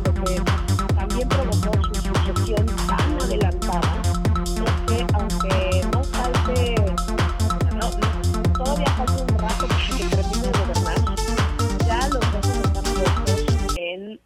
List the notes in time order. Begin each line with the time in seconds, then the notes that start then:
Already playing: F3 F4
0.05 G3, kick, closed hi-hat, high woodblock
0.16 G1 G3, closed hi-hat
0.26 G1, open hi-hat, high woodblock
0.37 G1 G3, closed hi-hat
0.47 G3, kick, clap, closed hi-hat
0.58 G1, closed hi-hat, high woodblock
0.68 G2 G3, open hi-hat
0.79 G1 G3, closed hi-hat, high woodblock
0.89 kick, closed hi-hat
1.00 G1 G3, closed hi-hat
1.10 G1 G3, open hi-hat, high woodblock
1.21 G1, closed hi-hat
1.31 G3, kick, clap, closed hi-hat, high woodblock
1.42 G1 G3, closed hi-hat
1.52 G2, open hi-hat
1.63 G1 G3, closed hi-hat, high woodblock
1.73 G3, kick, closed hi-hat
1.84 G1, closed hi-hat, high woodblock
1.94 G1 G3, open hi-hat
2.05 G1 G3, closed hi-hat
2.15 kick, clap, closed hi-hat, high woodblock
2.26 G1 G3, closed hi-hat
2.36 G2 G3, open hi-hat, high woodblock
2.47 G1, closed hi-hat
2.57 G3, kick, closed hi-hat
2.68 G1 G3, open hi-hat, high woodblock
2.78 G1, clap, open hi-hat
2.89 G1 G3, closed hi-hat, high woodblock
2.99 F3, kick, clap, closed hi-hat
3.10 G1, closed hi-hat
3.20 G1 G3, open hi-hat, high woodblock
3.31 G1 A3, closed hi-hat
3.41 F3, kick, closed hi-hat
3.52 F1, closed hi-hat
3.62 F1 A3, open hi-hat, high woodblock
3.73 F1 F3, closed hi-hat
3.83 kick, clap, closed hi-hat, high woodblock
3.93 F1 A3, closed hi-hat
4.04 F2 F3, open hi-hat
4.15 F1, closed hi-hat, high woodblock
4.25 A3, kick, closed hi-hat
4.35 F1 F3, closed hi-hat, high woodblock
4.46 F1, open hi-hat
4.56 F1 A3, closed hi-hat
4.67 F3, kick, clap, closed hi-hat, high woodblock
4.77 F1, closed hi-hat
4.88 F2 A3, open hi-hat, high woodblock
4.98 F1 F3, closed hi-hat
5.09 kick, closed hi-hat
5.19 F1 A3, closed hi-hat, high woodblock
5.30 F1 F3, open hi-hat
5.40 F1, closed hi-hat, high woodblock
5.51 A3, kick, clap, closed hi-hat
5.61 F1 F3, closed hi-hat
5.72 F2, open hi-hat, high woodblock
5.82 F1 A3, closed hi-hat
5.93 F3, kick, closed hi-hat, high woodblock
6.03 F1, open hi-hat
6.14 F1 A3, clap, open hi-hat
6.24 F1 F3, closed hi-hat, high woodblock
6.35 kick, clap, closed hi-hat
6.45 F1 A3, closed hi-hat, high woodblock
6.56 F2 F3, open hi-hat
6.66 F1, closed hi-hat
6.77 A3, kick, closed hi-hat, high woodblock
6.87 F1 F3, closed hi-hat
6.98 F1, open hi-hat, high woodblock
7.08 F1 A3, closed hi-hat
7.19 F3, kick, clap, closed hi-hat
7.29 F1, closed hi-hat, high woodblock
7.40 F2 A3, open hi-hat
7.50 F1 F3, closed hi-hat, high woodblock
7.61 kick, closed hi-hat
7.71 F1 A3, closed hi-hat
7.82 F1 F3, open hi-hat, high woodblock
7.92 F1, closed hi-hat
8.03 A3, kick, clap, closed hi-hat, high woodblock
8.13 F1 F3, closed hi-hat
8.24 F2, open hi-hat
8.34 F1 A3, closed hi-hat, high woodblock
8.45 F3, kick, closed hi-hat
8.55 F1, closed hi-hat, high woodblock
8.65 F1 A3, open hi-hat
8.76 F1 F3, closed hi-hat
8.87 kick, clap, closed hi-hat, high woodblock
8.97 F1 A3, closed hi-hat
9.07 F2 F3, open hi-hat, high woodblock
9.18 F1, closed hi-hat
9.28 A3, kick, closed hi-hat, reverse cymbal
9.39 F1 F3, closed hi-hat, high woodblock
9.49 F1 G3, clap, open hi-hat
9.60 F1 F3, closed hi-hat, high woodblock
9.70 F3, kick, clap, closed hi-hat
9.81 F1, closed hi-hat
9.91 F1 C4, open hi-hat, high woodblock
10.02 F1 F4, closed hi-hat
10.12 G3 D4 G4, kick, closed hi-hat, shekere
10.23 G1, closed hi-hat, shekere
10.33 G1 A#3, open hi-hat, high woodblock, shekere
10.44 G1 G3, closed hi-hat, shekere
10.54 kick, clap, closed hi-hat, high woodblock, shekere
10.65 G1 A#3, closed hi-hat
10.75 G2 G3 A4, open hi-hat, shekere
10.85 G1, closed hi-hat, high woodblock, shekere
10.96 A#3, kick, closed hi-hat, shekere
11.07 G1 G3, closed hi-hat, high woodblock
11.17 G1 A4, open hi-hat, shekere
11.28 G1 A#3, closed hi-hat, shekere
11.37 G3, kick, clap, closed hi-hat, high woodblock, shekere
11.49 G1, closed hi-hat
11.59 G2 A#3 A#4, open hi-hat, high woodblock, shekere
11.70 G1 G3, closed hi-hat, shekere
11.80 F4, kick, closed hi-hat, shekere
11.91 G1 A#3, closed hi-hat, high woodblock, shekere
12.01 G1 G3, open hi-hat, shekere
12.12 G1, closed hi-hat, high woodblock, shekere
12.22 A#3, kick, clap, closed hi-hat, shekere
12.33 G1 G3, closed hi-hat
12.43 G2 G4, open hi-hat, high woodblock, shekere
12.54 G1 A#3, closed hi-hat, shekere
12.64 G3, kick, closed hi-hat, high woodblock, shekere
12.75 G1, open hi-hat
12.85 G1 A#3 G4, clap, open hi-hat, shekere
12.96 G1 G3, closed hi-hat, high woodblock, shekere
13.06 kick, clap, closed hi-hat, shekere
13.17 G1 A#3, closed hi-hat, high woodblock
13.27 G2 G3 A4, open hi-hat, shekere
13.38 G1, closed hi-hat, shekere
13.48 A#3 G4, kick, closed hi-hat, high woodblock, shekere
13.59 G1 G3, closed hi-hat, shekere
13.68 G1, open hi-hat, high woodblock, shekere